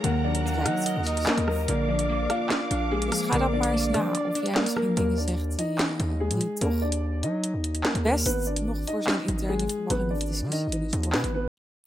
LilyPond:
<<
  \new Staff \with { instrumentName = "String section" } { \time 4/4 \key ees \minor \tempo 4 = 146 << { <ges' bes''>1 | <f'' d'''>1~ | <f'' d'''>1 | r1 |
r1 | r1 | r1 | } \\ { bes'1~ | bes'1~ | bes'1 | r1 |
r1 | r1 | r1 | } >> }
  \new Staff \with { instrumentName = "Soft synth lead" } { \time 4/4 \key ees \minor ges''2~ ges''8 ees''4. | d''2~ d''8 f''8 r4 | d''2.~ d''8 bes'8 | r1 |
r1 | r1 | r1 | }
  \new Staff \with { instrumentName = "Grand piano" } { \time 4/4 \key ees \minor <bes bes'>8 <d' d''>4 <ees' ees''>4. <bes bes'>8 <bes bes'>8 | <bes bes'>8 <d' d''>4 <f' f''>4. <aes aes'>4 | <bes bes'>8 <d' d''>4 <d' d''>4. <bes bes'>8 <bes bes'>8 | <bes bes'>8 <d' d''>4 <ees' ees''>4. <aes aes'>4 |
<bes bes'>8 <d' d''>4 <ees' ees''>4. <bes bes'>8 <bes bes'>8 | <ces' ces''>8 <d' d''>4 <ees' ees''>4. <aes aes'>4 | <ces' ces''>8 <d' d''>4 <ees' ees''>4. <ces' ces''>8 <ces' ces''>8 | }
  \new Staff \with { instrumentName = "Synth pluck" } { \time 4/4 \key ees \minor <ees ges bes ees' ees''>8 ges8 bes8 ees'8 ees''8 ees'8 bes8 ges8 | d8 f8 bes8 d'8 d''8 d'8 bes8 f8 | d8 f8 bes8 d'8 d''8 d'8 bes8 f8 | r1 |
r1 | r1 | r1 | }
  \new Staff \with { instrumentName = "808-style bass" } { \clef bass \time 4/4 \key ees \minor ees,4. ges8. ees,8. r16 ees,8. | bes,,4. r4 bes,,4 r8 | bes,,4. f8 r2 | ees,4. r4 ees,8. bes,16 r8 |
ees,4. ges8. ees,8. r16 ees,8. | aes,,4. r4 aes,,4 r8 | aes,,4~ aes,,16 ees8~ ees32 aes,,8~ aes,,32 ees,8 ces16 aes,,8. | }
  \new DrumStaff \with { instrumentName = "Drums" } \drummode { \time 4/4 hh8. hh16 r8 <hh ss>8 hh8 hh16 hh16 <hc sn>16 hh16 ss8 | hh8. hh16 r8 <hh ss>8 <hc sn>8 hh8 r16 hh16 <hh ss>8 | hh8. hh16 r8 <hh ss>8 hh8 hh16 hh16 <hc sn>16 hh16 ss8 | hh8. hh16 r8 hh8 <hc sn>8 hh8 r16 hh16 hh8 |
hh8. hh16 r8 hh8 hh8 hh16 hh16 <hc sn>16 hh8. | hh8. hh16 r8 hh8 <hc sn>8 hh8 r16 hh16 hh8 | hh8. hh16 r8 hh8 hh8 hh16 hh16 <hc sn>16 hh8. | }
>>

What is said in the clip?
trekt voor zichzelf. Dus ga dat maar eens na. Of jij misschien dingen zegt die, uh, die toch best nog voor zo'n interne verwarring of discussie kunnen zorgen.